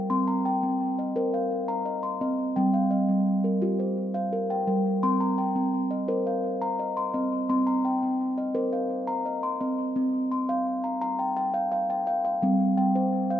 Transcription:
Already playing: G3 A#4 G5
0.10 C4 C6
0.28 A#5
0.45 G5
0.63 C4
0.99 D#5
1.16 A#4 C5
1.34 F5
1.68 A#5
1.86 D#5
2.03 C6
2.21 C4 D#5
2.56 G3 C4 G5
2.74 F5
2.91 D#5
3.09 G3
3.44 A#4
3.62 F4 G4
3.79 C5
4.14 F5
4.33 A#4
4.50 G5
4.67 G3 A#4
5.03 C4 C6
5.20 A#5
5.38 G5
5.56 C4
5.91 D#5
6.08 A#4 C5
6.27 F5
6.62 A#5
6.79 D#5
6.97 C6
7.14 C4 D#5
7.50 C4 C6
7.67 A#5
7.85 G5
8.03 C4
8.38 D#5
8.55 A#4 C5
8.73 F5
9.07 A#5
9.26 D#5
9.43 C6
9.61 C4 D#5
9.96 C4
10.32 C6
10.49 F5
10.84 A#5
11.02 A#5
11.19 G5
11.37 G5
11.54 F5
11.72 F5
11.90 G5
12.07 F5
12.25 F5
12.42 G3 C4
12.77 G5
12.95 C5
13.30 F5

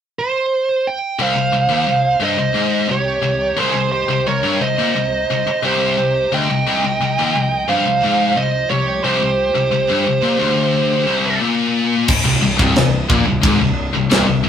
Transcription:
0.19 C5
0.87 G5
1.18 C2 C3 D#3 D#4 C5 F5
1.35 C2
1.52 C2
1.69 D#2
1.86 C2
2.20 G2 C5 D#5
2.38 C2
2.54 G#2
2.89 C2 G4 C#5
3.22 C2
3.57 C2 G#4 C5
3.74 C2
3.92 G4 C5
4.09 C2
4.27 C2 A#4 C#5
4.43 G2
4.61 C2 C5 D#5
4.78 A#2
4.96 C2
5.30 C2
5.47 muted distorted electric guitar stroke
5.63 C2 G4 C5
5.97 C2
6.32 D2 D#5 G5
6.50 C2
6.66 C2 F3
6.85 C2
7.01 C2
7.19 D#2
7.36 C2
7.68 G2 C5 F5
7.87 C2
8.04 G#2
8.36 C2 C5 D#5
8.70 C2 G4 C#5
9.04 C2 G4 C5
9.22 C2
9.55 C2
9.71 C2
9.89 G2
10.07 C2
10.23 A#2
10.39 D2
11.07 C2
11.40 A#2
12.08 kick, crash
12.25 C1 C2
12.41 C1 C2
12.58 C1 C2, kick
12.76 C1 C2, snare, crash
13.09 A#1 A#2, kick
13.25 C1 C2
13.41 G#1 G#2, kick, crash
13.59 C1 C2
13.93 C1 C2
14.10 C1 C2, snare, crash
14.26 C1 C2
14.43 C1 C2

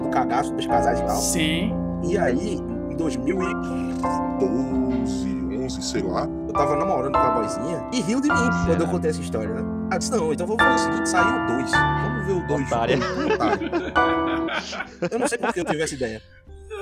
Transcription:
Already playing: C2 E3 C4 E4 C5 F5 A5 C6
0.05 E4
0.37 C4
0.69 A#1 G#4 D5 F5 G#5
1.04 C4
1.36 F2
1.70 C4
2.03 F3
2.36 C4
2.70 D4
3.03 C4
3.36 F3 F5 C6
3.42 D6 F6
3.70 C4
4.03 D4 C5 F5 A5 C6
4.38 C4
4.71 C2
5.95 E3
6.55 D5 G5 B5 D6
7.14 D4 B4 E5 A5 C6 E6
8.30 F2 F5 B5 D6 F6
9.46 A3
10.59 E4 B4 A5 D6 F6 A6
11.17 F5 B5 D6 F6
11.73 D2 A5 D6 F#6 A6
12.86 F#3
13.96 E4 B4 F#5 B5 D6 F#6

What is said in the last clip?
Do cagaço, dos casais e tal. Sim. E aí, em 2000 e 12, 11, sei lá. eu tava namorando com a boizinha e riu de mim Miserável. quando eu contei essa história, né? Ela disse, não, então vamos fazer o seguinte, saiu o 2. Vamos ver o 2 junto. Otário. Eu não sei por que eu tive essa ideia.